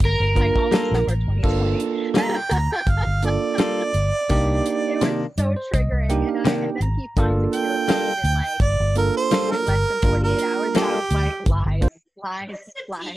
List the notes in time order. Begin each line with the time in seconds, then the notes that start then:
0.00 G1, kick, closed hi-hat
0.05 A#4
0.20 G1
0.35 A#3 D4 F4 A#4, kick, closed hi-hat
0.56 kick
0.71 G3 A#3 F4 A4, snare, closed hi-hat
0.91 A#1, snare
1.07 A1, closed hi-hat
1.27 G1
1.43 G1 A#3 D4 F4 A4, kick, crash
1.80 closed hi-hat
2.14 G3 A#3 F4 A4 A#5, snare, closed hi-hat
2.37 G5
2.51 D2 A#5, closed hi-hat
2.72 G5
2.87 G1 F5, kick, closed hi-hat
3.07 G1
3.23 A#3 D4 F4 A4 D5, closed hi-hat
3.58 G3 A#3 F4 A4, snare, closed hi-hat
3.94 G1, closed hi-hat
4.29 C2 A#3 D4 D#4 G4, kick, closed hi-hat
4.66 closed hi-hat
5.01 C3 D#3 A#3 D4, snare, closed hi-hat
5.38 G2 D5, closed hi-hat
5.56 C5
5.73 C2 D#5, kick, closed hi-hat
5.92 C2
6.09 A#3 D4 D#4 G4 G5, closed hi-hat
6.29 F5
6.45 C3 D#3 A#3 D4 G5, snare, closed hi-hat
6.80 G#1 A#5, closed hi-hat
7.17 G1 A#3 D4 F4 A4, kick, closed hi-hat
7.53 G5, closed hi-hat
7.88 G3 A#3 F4 A4, snare, closed hi-hat
8.24 D2, closed hi-hat
8.60 G1 D5, kick, closed hi-hat
8.80 G1
8.95 A#3 D4 F4 A4 A#4, closed hi-hat
9.17 C5
9.31 G3 A#3 F4 A4, snare, closed hi-hat
9.51 A#4, snare
9.67 G1, closed hi-hat
10.02 G1 A#3 D4 F4 A#4, kick, closed hi-hat
10.24 A#4
10.39 closed hi-hat
10.75 G3 A#3 F4 G4 A4, snare, closed hi-hat
11.10 D2, closed hi-hat
11.46 G1, kick, closed hi-hat
11.66 G1
11.81 A#3 D4 F4 C5, kick, closed hi-hat